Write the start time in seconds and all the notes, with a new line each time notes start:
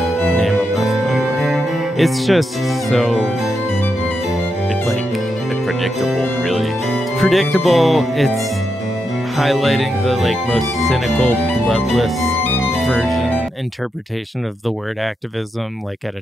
Already playing: E2 D4 E4 B4 G#5
0.19 F2 E5
0.47 G#2 B4
0.74 A2 C4 E4 A4
0.78 A2 C5
1.06 C3
1.36 D3
1.65 E3
1.96 C3
2.25 B2
2.51 C3 C4 E4 G4 E5
2.56 C5
2.70 G5
2.83 A2 F5
3.11 B2 G5
3.36 C4 E4 C5
3.40 A2 A5
3.56 C6
3.68 G2 B5
3.82 D6
3.96 E2 C6
4.11 B5
4.21 C4 F4 A4 A5
4.25 F2 D5
4.40 F5
4.53 G2 G5
4.81 B2 F5
4.97 D5
5.10 A2 C5
5.20 D5
5.28 C5
5.36 C3 A4 D5
5.40 C3 C5
5.51 D5
5.58 C5
5.68 B2 B4
5.93 C4 E4 G4 C5 E5
5.97 C3
6.24 B2 F5
6.52 A2 G5
6.68 A5
6.78 B2 D4 F4 G#4 D5 B5
6.82 B2
7.09 C3 C6
7.39 D3 D6
7.53 C6
7.62 C4 E4 G4
7.66 C3 E5 B5
7.94 B2 A5
8.23 A2 G5
8.39 F5
8.51 G2 E5
8.80 A2
9.08 B2
9.31 C4 E4 G4
9.35 C3 E5 G5
9.63 A2 F5
9.80 A5
9.92 G2 G5
10.16 F2 C4 F4 A4
10.21 F2 A5
10.34 C6
10.48 D2 B5
10.63 D6
10.76 E2 C6
10.92 A5
11.01 D2 B3 F4 B4 D5 F5
11.06 D2
11.32 E2 G5
11.49 B5
11.61 C2 A5
11.74 C6
11.85 C4 F#4 A4 B5
11.90 D#2 F#5
12.17 E2 C6
12.46 C2 D#6
12.61 C6
12.71 E2 C4 E4 A4 E5 B5
12.75 E2
13.03 A5
13.31 G5